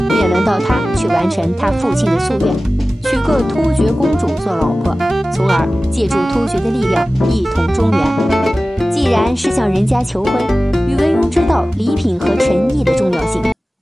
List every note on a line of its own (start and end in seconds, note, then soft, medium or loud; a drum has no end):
0.00 0.20 D#2 loud
0.09 0.43 F3 medium
0.09 0.43 G3 medium
0.09 0.43 A3 medium
0.09 0.43 C4 medium
0.09 0.43 D#4 medium
0.09 0.24 A#4 loud
0.09 ride soft
0.20 0.44 F2 medium
0.20 0.34 A4 medium
0.20 ride medium
0.34 0.49 A#4 loud
0.45 0.68 A2 medium
0.45 0.61 G#4 medium
0.45 hi-hat pedal medium
0.59 0.73 A4 loud
0.59 snare medium
0.69 0.93 A#2 medium
0.69 1.05 F3 medium
0.69 1.05 G3 medium
0.69 1.05 A#3 soft
0.69 1.05 C4 medium
0.69 1.06 D4 medium
0.69 0.87 A#4 medium
0.69 kick medium
0.69 crash medium
0.85 0.99 G4 medium
0.94 1.17 A2 medium
0.94 1.09 E4 medium
0.94 hi-hat pedal soft
0.94 ride medium
1.08 1.24 F4 loud
1.08 ride soft
1.18 1.42 G2 medium
1.18 ride medium
1.22 1.35 E4 medium
1.33 1.48 G3 medium
1.42 1.66 F2 medium
1.42 hi-hat pedal medium
1.42 ride medium
1.47 1.62 A#3 medium
1.57 1.72 D4 loud
1.57 ride soft
1.67 1.80 A1 medium
1.67 ride medium
1.71 1.84 C4 medium
1.82 1.96 C#4 loud
1.82 ride soft
1.91 2.15 B1 medium
1.91 hi-hat pedal medium
1.91 ride medium
1.95 2.06 D4 medium
2.06 2.18 E4 loud
2.06 ride medium
2.16 2.39 D2 medium
2.16 2.29 F#4 loud
2.30 2.36 C4 medium
2.40 2.64 A1 medium
2.40 2.53 D#3 medium
2.40 2.53 F#3 medium
2.40 2.54 A3 medium
2.40 2.54 C4 medium
2.40 2.54 D4 medium
2.40 hi-hat pedal medium
2.40 ride medium
2.49 snare soft
2.54 snare soft
2.54 ride soft
2.65 2.89 G1 loud
2.65 ride medium
2.79 snare medium
2.89 3.13 A#1 medium
2.89 hi-hat pedal medium
2.89 ride medium
3.04 3.18 C5 loud
3.04 snare soft
3.04 ride soft
3.14 3.37 G1 medium
3.14 3.28 A#4 medium
3.14 ride medium
3.23 snare soft
3.28 3.61 F3 medium
3.28 3.61 G3 medium
3.28 3.62 A3 medium
3.28 3.62 A#3 medium
3.28 3.62 D4 medium
3.28 3.44 A4 medium
3.28 snare soft
3.38 3.62 D2 medium
3.38 hi-hat pedal medium
3.38 ride medium
3.42 3.54 G4 medium
3.54 3.77 D#4 medium
3.54 ride soft
3.62 3.87 C2 medium
3.62 ride medium
3.78 4.01 D#3 medium
3.78 4.01 G3 medium
3.78 4.01 A#3 medium
3.78 4.01 C4 medium
3.78 4.02 D4 medium
3.87 4.11 D2 medium
3.87 hi-hat pedal medium
3.87 ride medium
4.02 4.11 D#3 medium
4.02 4.12 G3 medium
4.02 4.12 A3 medium
4.02 4.12 C4 medium
4.02 4.12 D#4 medium
4.02 4.16 D#4 medium
4.02 snare soft
4.02 ride soft
4.12 4.36 F2 medium
4.12 4.27 F4 medium
4.12 ride medium
4.27 4.40 D#4 medium
4.27 snare medium
4.37 4.60 A2 medium
4.37 4.52 G4 medium
4.37 hi-hat pedal medium
4.37 ride medium
4.51 4.61 A4 medium
4.60 4.84 A#2 medium
4.60 4.97 D3 medium
4.60 4.96 A3 medium
4.60 4.97 A#3 medium
4.60 4.97 C4 medium
4.60 4.97 F4 medium
4.60 ride medium
4.84 5.09 F2 loud
4.84 hi-hat pedal soft
4.84 ride medium
4.99 5.12 F4 loud
4.99 ride soft
5.09 5.33 D2 medium
5.09 5.23 G4 loud
5.09 ride medium
5.24 5.37 F4 medium
5.24 ride soft
5.33 5.56 C2 medium
5.33 5.48 A4 medium
5.33 hi-hat pedal soft
5.33 ride medium
5.49 5.55 A#4 loud
5.49 ride soft
5.57 5.81 C#2 medium
5.57 6.26 E3 medium
5.57 6.26 G3 medium
5.57 6.26 A3 medium
5.57 6.27 C#4 medium
5.57 6.27 E4 medium
5.57 ride medium
5.73 kick medium
5.82 6.06 D2 medium
5.82 hi-hat pedal soft
5.82 ride medium
6.06 6.20 C#2 medium
6.06 ride medium
6.11 6.49 C#4 loud
6.21 muted upright bass stroke soft
6.31 6.55 A1 medium
6.31 hi-hat pedal soft
6.31 ride medium
6.47 6.60 F4 medium
6.47 ride medium
6.55 6.80 D2 medium
6.55 6.83 G4 medium
6.55 ride medium
6.82 7.06 A#1 medium
6.82 6.95 A4 loud
6.82 hi-hat pedal medium
6.82 ride medium
6.96 7.02 F4 loud
6.96 ride medium
7.06 7.29 C2 medium
7.14 snare soft
7.20 7.30 F3 medium
7.20 7.30 G3 medium
7.20 7.30 A3 medium
7.20 7.30 C4 medium
7.20 7.30 E4 medium
7.20 snare soft
7.30 7.40 D2 medium
7.30 hi-hat pedal medium
7.30 ride medium
7.39 7.45 C2 medium
7.45 7.54 A1 medium
7.45 7.58 A4 medium
7.55 7.79 E2 loud
7.55 7.68 A#4 loud
7.55 snare soft
7.55 ride medium
7.68 7.80 G4 loud
7.68 kick medium
7.79 8.02 G2 medium
7.79 7.91 E4 medium
7.79 hi-hat pedal medium
7.79 ride medium
7.92 8.25 C#4 loud
8.03 8.27 A2 medium
8.03 snare medium
8.17 8.50 F3 medium
8.17 8.51 G3 medium
8.17 8.51 A3 medium
8.17 8.51 C#4 medium
8.17 8.51 E4 medium
8.17 snare medium
8.28 8.52 F2 medium
8.28 8.42 A3 loud
8.28 snare medium
8.28 hi-hat pedal medium
8.32 8.45 A4 loud
8.43 8.47 A3 medium
8.43 8.50 A4 loud
8.43 snare medium
8.53 8.66 D2 medium
8.53 8.76 G3 medium
8.53 8.78 G4 medium
8.53 kick medium
8.53 crash medium
8.66 muted upright bass stroke soft
8.77 9.01 A2 medium
8.77 9.01 F3 medium
8.77 9.04 F4 medium
8.77 hi-hat pedal soft
8.77 ride medium
9.02 9.25 F2 medium
9.02 9.25 G3 medium
9.02 9.27 G4 medium
9.02 ride medium
9.16 9.26 G3 medium
9.16 9.26 C4 medium
9.16 9.26 E4 medium
9.16 9.26 F4 medium
9.26 9.49 E2 medium
9.26 hi-hat pedal medium
9.26 ride medium
9.43 9.75 F#3 medium
9.43 9.75 F#4 medium
9.50 9.74 D2 medium
9.50 ride soft
9.75 9.99 C2 medium
9.75 hi-hat pedal medium
9.75 ride medium
9.90 kick medium
10.00 10.23 A#1 medium
10.00 ride medium
10.24 10.48 A1 medium
10.24 10.37 A3 medium
10.24 10.37 C4 medium
10.24 10.38 D#4 medium
10.24 10.38 F#4 medium
10.24 10.39 A4 loud
10.24 hi-hat pedal medium
10.24 ride medium
10.37 10.48 A3 medium
10.37 10.50 A4 loud
10.37 ride soft
10.48 10.73 G1 medium
10.48 10.72 G3 medium
10.48 10.73 G4 medium
10.48 ride medium
10.73 10.97 A#1 medium
10.73 10.96 F3 medium
10.73 10.98 F4 medium
10.73 hi-hat pedal soft
10.73 ride medium
10.96 11.21 F2 medium
10.96 11.20 G3 medium
10.96 11.21 G4 medium
10.96 ride medium
11.13 11.22 A#3 medium
11.13 11.23 D4 medium
11.13 11.23 F4 medium
11.13 11.23 A4 medium
11.22 11.46 E2 medium
11.22 hi-hat pedal medium
11.22 ride medium
11.35 11.69 F3 medium
11.35 11.46 A#3 medium
11.35 11.47 D4 medium
11.35 11.47 D#4 soft
11.35 11.69 F4 medium
11.35 11.47 G4 medium
11.35 kick medium
11.35 ride medium
11.47 11.71 D#2 medium
11.72 11.95 G2 medium
11.72 hi-hat pedal soft
11.72 ride medium
11.86 11.96 A3 medium
11.86 11.96 D4 medium
11.86 11.96 D#4 medium
11.86 11.96 G4 medium
11.86 ride soft
11.96 12.20 F2 medium
11.96 ride medium
12.20 12.44 D#2 medium
12.20 12.35 F3 medium
12.20 12.44 A3 medium
12.20 12.45 D4 medium
12.20 12.46 D#4 medium
12.20 12.45 F4 medium
12.20 hi-hat pedal soft
12.20 ride medium
12.26 12.38 F4 medium
12.35 12.69 C4 medium
12.35 ride soft
12.40 12.70 C5 loud
12.44 12.69 D2 medium
12.44 12.81 A3 medium
12.44 12.82 C4 soft
12.44 12.82 D4 soft
12.44 12.82 F4 medium
12.44 ride medium
12.69 12.93 C2 medium
12.69 hi-hat pedal medium
12.69 ride medium
12.86 13.08 C4 medium
12.86 13.08 C5 loud
12.94 13.07 A#1 medium
12.94 ride medium
13.09 13.21 A#3 medium
13.09 muted upright bass stroke soft
13.13 13.22 A#4 medium
13.18 13.42 A1 medium
13.18 13.43 A3 medium
13.18 13.44 A4 loud
13.18 hi-hat pedal medium
13.18 ride medium
13.33 ride soft
13.43 13.52 G1 medium
13.43 13.52 A3 medium
13.43 13.52 A4 medium
13.43 ride medium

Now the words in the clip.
便轮到他去完成他父亲的夙愿，娶个突厥公主做老婆，从而借助突厥的力量一统中原。既然是向人家求婚，宇文邕知道礼品和诚意的重要性，